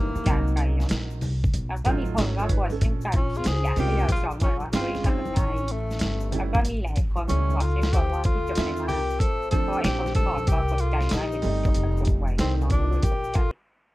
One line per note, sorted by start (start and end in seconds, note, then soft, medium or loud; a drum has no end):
0.00 0.12 G1 medium
0.00 0.22 E3 medium
0.00 0.22 G3 medium
0.00 0.23 A3 medium
0.00 0.60 A#3 medium
0.00 0.59 D#4 medium
0.00 0.23 E4 medium
0.15 muted upright bass stroke soft
0.15 high conga medium
0.15 shaker soft
0.25 0.87 C2 medium
0.25 1.17 F#3 medium
0.25 1.18 A#3 medium
0.25 1.18 C4 medium
0.25 1.19 D#4 medium
0.25 kick loud
0.25 closed hi-hat medium
0.25 shaker medium
0.47 shaker soft
0.57 closed hi-hat medium
0.57 shaker soft
0.80 snare soft
0.80 shaker soft
0.89 1.22 A#1 medium
0.89 snare loud
0.89 closed hi-hat loud
0.89 shaker medium
1.10 shaker medium
1.21 1.52 C2 medium
1.21 open hi-hat soft
1.21 high conga soft
1.21 low conga medium
1.21 shaker soft
1.44 kick loud
1.44 shaker soft
1.54 1.84 B1 medium
1.54 closed hi-hat medium
1.54 high conga soft
1.54 shaker medium
1.76 shaker soft
1.85 2.16 A1 medium
1.85 2.26 F#3 medium
1.85 2.26 A3 medium
1.85 2.18 D#4 medium
1.85 2.19 F4 medium
1.85 kick medium
1.85 closed hi-hat medium
1.85 shaker soft
2.05 high conga medium
2.05 shaker soft
2.17 2.79 G#1 medium
2.17 2.39 C#4 medium
2.17 2.38 A4 medium
2.17 snare loud
2.17 closed hi-hat medium
2.17 shaker medium
2.39 2.50 F4 medium
2.39 2.50 C#5 medium
2.39 high conga medium
2.39 shaker soft
2.49 2.71 D#4 medium
2.49 2.70 B4 medium
2.49 kick medium
2.49 closed hi-hat medium
2.49 low conga medium
2.49 shaker soft
2.70 3.02 C#4 medium
2.70 3.02 A4 medium
2.70 high conga medium
2.70 shaker soft
2.81 3.42 A#1 loud
2.81 kick loud
2.81 closed hi-hat medium
2.81 shaker medium
3.01 shaker medium
3.12 3.33 F4 medium
3.12 kick loud
3.12 closed hi-hat medium
3.12 shaker soft
3.16 3.38 C#4 medium
3.35 3.49 F4 loud
3.35 3.46 G#4 medium
3.35 shaker soft
3.44 3.76 C#2 medium
3.44 3.79 G#4 loud
3.44 3.77 C5 medium
3.44 snare loud
3.44 closed hi-hat medium
3.44 shaker medium
3.65 shaker medium
3.76 4.07 C2 medium
3.76 4.02 G#3 medium
3.76 4.03 C4 medium
3.76 4.03 C#4 medium
3.76 4.04 F4 medium
3.76 4.08 G4 loud
3.76 4.07 A#4 medium
3.76 open hi-hat soft
3.76 high conga soft
3.76 low conga medium
3.76 shaker soft
3.99 shaker soft
4.08 4.70 A#1 medium
4.08 4.26 F4 loud
4.08 4.23 G#4 medium
4.08 kick medium
4.08 closed hi-hat medium
4.08 high conga soft
4.08 shaker medium
4.31 shaker soft
4.40 4.57 C#4 medium
4.40 4.55 F4 medium
4.40 kick medium
4.40 closed hi-hat medium
4.40 shaker soft
4.60 high conga medium
4.60 shaker soft
4.72 5.34 G1 medium
4.72 5.21 G#3 medium
4.72 5.22 C4 medium
4.72 5.22 C#4 medium
4.72 5.08 F4 medium
4.72 5.03 G#4 medium
4.72 5.23 G5 medium
4.72 snare loud
4.72 closed hi-hat medium
4.72 shaker medium
4.95 snare soft
4.95 high conga medium
4.95 shaker soft
5.04 5.40 C4 medium
5.04 5.37 D#4 medium
5.04 kick medium
5.04 closed hi-hat medium
5.04 low conga medium
5.04 shaker soft
5.25 high conga medium
5.25 shaker soft
5.36 5.98 A1 medium
5.36 5.73 C#4 medium
5.36 5.68 E4 medium
5.36 kick loud
5.36 closed hi-hat medium
5.36 shaker medium
5.57 shaker medium
5.67 6.34 A3 medium
5.67 6.32 C#4 medium
5.67 closed hi-hat medium
5.67 shaker soft
5.90 snare soft
5.90 shaker soft
5.99 6.65 G1 medium
5.99 snare loud
5.99 closed hi-hat loud
5.99 shaker medium
6.20 shaker medium
6.32 6.58 G3 medium
6.32 6.58 A3 medium
6.32 6.59 C#4 medium
6.32 6.59 E4 medium
6.32 closed hi-hat medium
6.32 high conga soft
6.32 low conga medium
6.32 shaker soft
6.54 kick loud
6.54 shaker soft
6.65 7.26 A1 medium
6.65 closed hi-hat medium
6.65 high conga soft
6.65 shaker medium
6.87 shaker soft
6.96 kick medium
6.96 closed hi-hat medium
6.96 shaker soft
7.17 high conga medium
7.17 shaker soft
7.27 7.90 C#2 medium
7.27 7.53 G3 medium
7.27 7.54 A3 medium
7.27 7.62 C#4 medium
7.27 7.54 C#4 medium
7.27 7.58 E4 medium
7.27 7.55 E4 medium
7.27 closed hi-hat medium
7.27 shaker medium
7.50 high conga medium
7.50 shaker soft
7.60 7.94 F4 loud
7.60 7.92 A4 medium
7.60 closed hi-hat medium
7.60 low conga medium
7.60 shaker soft
7.82 snare medium
7.82 high conga medium
7.82 shaker soft
7.93 8.53 D2 medium
7.93 8.25 G4 loud
7.93 8.24 C5 medium
7.93 kick loud
7.93 closed hi-hat medium
7.93 shaker medium
8.13 shaker medium
8.24 8.85 F4 medium
8.24 8.84 A4 medium
8.24 kick loud
8.24 closed hi-hat medium
8.24 shaker soft
8.47 shaker soft
8.55 8.89 E2 medium
8.55 9.48 C4 medium
8.55 9.47 F4 medium
8.55 9.49 E5 medium
8.55 snare loud
8.55 closed hi-hat loud
8.55 shaker medium
8.77 shaker medium
8.88 9.21 C2 medium
8.88 9.21 G4 loud
8.88 9.18 A#4 medium
8.88 open hi-hat medium
8.88 high conga soft
8.88 low conga medium
8.88 shaker soft
9.10 shaker soft
9.20 9.81 A1 medium
9.20 9.50 A4 loud
9.20 9.51 C5 medium
9.20 kick loud
9.20 closed hi-hat medium
9.20 high conga soft
9.20 shaker medium
9.42 shaker soft
9.51 10.43 F3 medium
9.51 10.43 A3 medium
9.51 10.44 C4 medium
9.51 10.44 D4 medium
9.51 9.81 A4 loud
9.51 9.82 C5 medium
9.51 kick medium
9.51 closed hi-hat medium
9.51 shaker soft
9.73 high conga medium
9.73 shaker soft
9.84 10.48 A#1 medium
9.84 10.14 G4 loud
9.84 10.14 C5 medium
9.84 snare loud
9.84 closed hi-hat loud
9.84 shaker medium
10.06 snare soft
10.06 high conga medium
10.06 shaker soft
10.15 10.50 A4 loud
10.15 10.46 C5 medium
10.15 kick medium
10.15 closed hi-hat medium
10.15 low conga soft
10.15 shaker soft
10.38 high conga medium
10.38 shaker soft
10.47 11.08 C2 loud
10.47 10.82 G4 loud
10.47 10.79 A#4 medium
10.47 kick loud
10.47 closed hi-hat medium
10.47 shaker medium
10.68 shaker medium
10.78 11.14 F4 medium
10.78 11.12 A4 medium
10.78 closed hi-hat medium
10.78 shaker soft
11.01 snare soft
11.01 shaker soft
11.09 11.42 A#1 medium
11.09 12.14 D#4 medium
11.09 12.14 G4 medium
11.09 snare loud
11.09 closed hi-hat loud
11.09 shaker medium
11.32 shaker medium
11.42 11.74 G1 medium
11.42 12.34 G3 medium
11.42 12.35 A3 medium
11.42 12.35 C4 medium
11.42 12.36 D#4 medium
11.42 open hi-hat soft
11.42 high conga soft
11.42 low conga medium
11.42 shaker soft
11.65 kick medium
11.65 shaker soft
11.74 12.36 F1 medium
11.74 closed hi-hat medium
11.74 high conga soft
11.74 shaker medium
11.97 shaker soft
12.05 kick medium
12.05 closed hi-hat medium
12.05 shaker soft
12.27 high conga medium
12.27 shaker soft
12.38 13.00 C2 medium
12.38 13.04 D#3 medium
12.38 13.02 G3 medium
12.38 13.03 A3 medium
12.38 12.54 C4 medium
12.38 13.04 C4 medium
12.38 12.54 D#4 medium
12.38 snare loud
12.38 closed hi-hat loud
12.38 shaker medium
12.61 high conga medium
12.61 shaker soft
12.70 13.05 D4 medium
12.70 13.01 F4 medium
12.70 kick medium
12.70 closed hi-hat medium
12.70 low conga medium
12.70 shaker soft
12.93 high conga medium
12.93 shaker soft
13.02 13.51 A#1 medium
13.02 13.37 G4 loud
13.02 13.35 A#4 medium
13.02 kick loud
13.02 closed hi-hat medium
13.02 shaker medium
13.24 shaker medium
13.34 13.51 F4 loud
13.34 13.51 A4 medium
13.34 kick loud
13.34 closed hi-hat medium
13.34 shaker soft